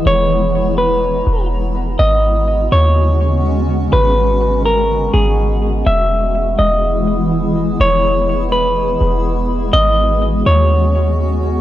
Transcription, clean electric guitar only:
X:1
M:4/4
L:1/8
Q:1/4=124
K:G#m
V:1 name="Clean electric guitar"
c3 B3 z2 | d3 c4- c | B3 A2 G3 | e3 d4- d |
c3 B3 z2 | d3 c4- c |]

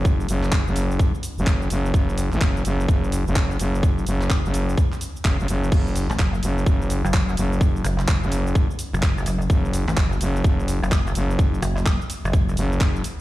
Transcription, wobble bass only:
X:1
M:4/4
L:1/16
Q:"Swing 16ths" 1/4=127
K:F#m
V:1 name="Wobble bass" clef=bass
z16 | z16 | z16 | z3 A,,, F,,,2 z4 z F,,,3 z2 |
z2 F,,,3 z6 F,,,3 F,,,2 | z3 A,,, F,,,2 z4 z F,,,3 z2 | z2 F,,,3 z2 F,,,3 z6 |]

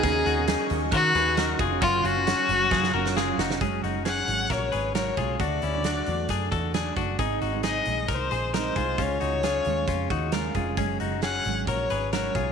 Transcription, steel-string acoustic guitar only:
X:1
M:4/4
L:1/16
Q:1/4=134
K:F#
V:1 name="Steel-string acoustic guitar"
[D,A,CF]3 [A,CF]3 [D,A,CF]4 [D,A,CF]2 [D,A,CF]3 [A,CF] | [F,A,CE]3 [A,C]3 [F,A,]4 [F,A,CE]2 [F,A,CE]3 [A,CE] | [F,G,CF]3 [G,CF]3 [F,G,CF]6 [F,G,CF]2 [F,G,CF]2 | [=D,=A,=DF]3 [A,DF]3 [D,A,DF]6 [D,A,DF]2 [D,A,DF]2 |
[G,,D,G,^B,D]3 [G,B,D]3 [D,G,B,D]6 [D,G,B,D]2 [D,G,B,D]2 | [C,G,CE]3 [G,CE]3 [C,G,CE]6 [C,G,CE]2 [C,G,CE]2 | [F,G,CF]3 [G,CF]3 [F,G,CF]6 [F,G,CF]2 [F,G,CF]2 |]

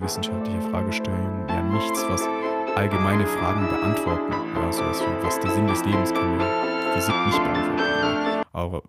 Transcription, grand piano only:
X:1
M:6/8
L:1/16
Q:3/8=86
K:Am
V:1 name="Grand piano"
A,, A c d c A c E c A E C | A,,2 [CEA]2 [CEA]2 [CEA]2 [CEA]2 [CEA]2 | B,,,2 [DE^G]2 [DEG]2 [DEG]2 [DEG]2 [DEG]2 | A,,,2 [CEA]2 [CEA]2 [CEA]2 [CEA]2 [CEA]2 |
F,,2 [CEA]2 [CEA]2 [CEA]2 [CEA]2 [CEA]2 | [K:Ddor] F,,2 [A,DA]2 [A,DA]2 [A,DA]2 [A,DA]2 [A,DA]2 |]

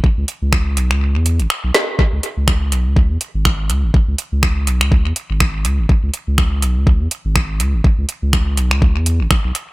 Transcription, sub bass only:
X:1
M:4/4
L:1/16
Q:"Swing 16ths" 1/4=123
K:C#m
V:1 name="Sub bass" clef=bass
z C,, z C,,3 B,,, C,,2 E,,2 G,,, z B,,, z2 | z C,, z C,,3 B,,, C,,2 E,, z G,,,3 C,, G,,, | z C,, z C,,3 B,,, C,,2 E,, z G,,,3 C,, G,,, | z C,, z C,,3 B,,, C,,2 E,, z G,,,3 C,, G,,, |
z C,, z C,,3 B,,, C,,2 E,,2 G,,, z B,,, z2 |]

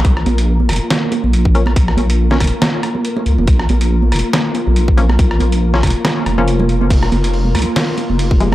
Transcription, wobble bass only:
X:1
M:4/4
L:1/16
Q:"Swing 16ths" 1/4=140
K:Bbm
V:1 name="Wobble bass" clef=bass
B,,,2 B,,,4 F,,, z4 B,,,4- B,,, | B,,,2 B,,,4 F,,, z6 z D,, F,,, | B,,,2 B,,,4 F,,, z4 B,,,4- B,,, | B,,,2 B,,,4 F,,, z3 F,,, F,,,4- F,,, |
F,,,2 F,,,4 C,, z4 F,,,4- F,,, |]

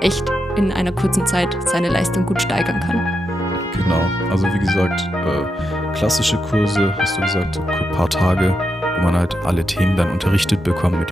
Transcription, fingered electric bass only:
X:1
M:4/4
L:1/8
Q:1/4=130
K:Ebmix
V:1 name="Fingered electric bass" clef=bass
F,,,4 C,,4 | B,,,4 F,,4 | B,,,4 F,,4 | E,,4 B,,,4 |
E,,4 B,,,4 | A,,,4 E,,4 |]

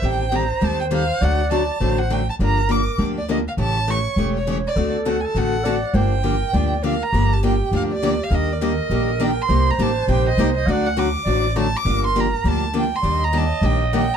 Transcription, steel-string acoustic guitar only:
X:1
M:4/4
L:1/8
Q:"Swing" 1/4=203
K:Gm
V:1 name="Steel-string acoustic guitar"
[E,G,CGA] z [E,G,CGA] z [E,G,CGA] z [E,G,CGA] z | [D,^F,A,D^F] z [D,F,A,DF] z [D,F,A,DF] z [D,F,A,DF] z | [D,F,B,DG] z [D,F,B,DG] z [D,F,B,DG] z [D,F,B,DG] z | [^C,=E,A,^CG] z [C,E,A,CG] z [C,E,A,CG] z [C,E,A,CG] z |
[D,A,C^FA] z [D,A,CFA] z [D,A,CFA] z [D,A,CFA] z | [D,F,B,DG] z [D,F,B,DG] z [D,F,B,DG] z [D,F,B,DG] z | [D,F,B,DG] z [D,F,B,DG] z [D,F,B,DG] z [D,F,B,DG] z | [E,G,B,DG] z [E,G,B,DG] z [E,G,B,DG] z [E,G,B,DG] z |
[C,G,B,EG] z [C,G,B,EG] z [C,G,B,EG] z [C,G,B,EG] z | [D,^F,A,D^F] z [D,F,A,DF] z [D,F,A,DF] z [D,F,A,DF] z | [D,F,B,DG] z [D,F,B,DG] z [D,F,B,DG] z [D,F,B,DG] z | [E,G,B,DG] z [E,G,B,DG] z [E,G,B,DG] z [E,G,B,DG] z |]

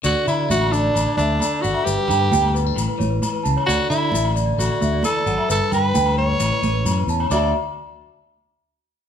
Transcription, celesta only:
X:1
M:4/4
L:1/16
Q:1/4=132
K:D
V:1 name="Celesta"
d d e d e z d d z d e d z d f e | B B g B g z B B z B c B z B a c | d z e d e z d d z d e d z d f e | B B g B g z B B z B c B z B a c |
[Fde]2 z12 z2 |]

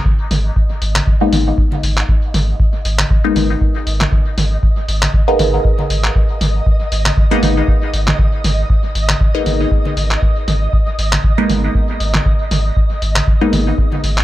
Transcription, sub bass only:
X:1
M:4/4
L:1/8
Q:"Swing 16ths" 1/4=118
K:G#m
V:1 name="Sub bass" clef=bass
z G,,, z G,,, z G,,, z G,,, | z G,,, z G,,, z G,,, z G,,, | z G,,, z G,,, z G,,, z G,,, | z G,,, z G,,, z G,,, z G,,, |
z G,,, z G,,, z G,,, z G,,, | z G,,, z G,,, z G,,, z G,,, | z G,,, z G,,, z G,,, z G,,, |]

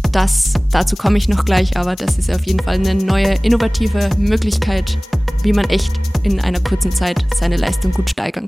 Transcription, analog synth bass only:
X:1
M:4/4
L:1/16
Q:"Swing 16ths" 1/4=118
K:Dlyd
V:1 name="Analog synth bass" clef=bass
F,,,3 F,,,3 F,,, z2 C,,4 F,,, z2 | D,,3 D,,3 D,, z2 A,,,3 z D,,3 | D,,3 D,,3 D,, z2 A,,,3 z D,,3 | B,,,3 B,,,3 B,,, z2 F,,,3 z B,,,3 |]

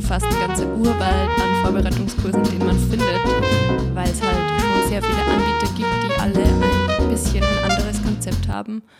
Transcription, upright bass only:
X:1
M:4/4
L:1/8
Q:"Swing" 1/4=225
K:Ebm
V:1 name="Upright bass" clef=bass
B,,,2 E,,2 D,,2 F,,2 | E,,2 G,,2 A,,2 B,, z | A,,2 G,,2 C,,2 B,,,2 | =A,,,2 C,,2 =C,,2 =D,,2 |
E,,2 A,,, z B,,,2 D,,2 | E,,2 G,,2 B,,2 (3A,, G,, E,, | ^F,,2 =F,,2 ^D,,2 =B,,,2 | B,,,2 A,,,2 B,,,2 F,,,2 |]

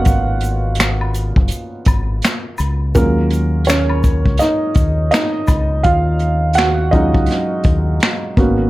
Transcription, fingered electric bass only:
X:1
M:4/4
L:1/16
Q:"Swing 16ths" 1/4=83
K:Ebm
V:1 name="Fingered electric bass" clef=bass
A,,,6- A,,, G,,, z2 A,,,2 z2 D,,2 | E,,6- E,, D,, z2 E,,2 z2 D,,2 | E,,6- E,, D,, z2 E,,2 z2 A,,,2 |]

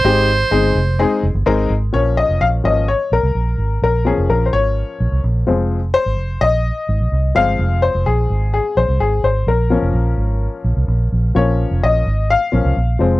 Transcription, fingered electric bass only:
X:1
M:4/4
L:1/16
Q:1/4=127
K:Bbdor
V:1 name="Fingered electric bass" clef=bass
A,,,4 G,,,2 F,,,3 z F,,, G,,, A,,,2 A,,,2 | B,,,3 F,,, B,,,2 A,,,3 z B,,, C,, B,,,2 A,,,2 | B,,,3 F,,, B,,,2 A,,,3 z B,,, C,, B,,,2 F,,,2- | F,,,3 A,,, F,,,2 B,,,3 z A,,, B,,, C,,2 G,,,2 |
F,,,3 F,,, B,,,2 A,,,3 z B,,, C,, A,,,2 A,,,2 | B,,,3 F,,, B,,,2 A,,,3 z B,,, C,, B,,,2 B,,,2 | B,,,3 F,,, B,,,2 A,,,3 z B,,, C,, B,,,2 F,,,2 |]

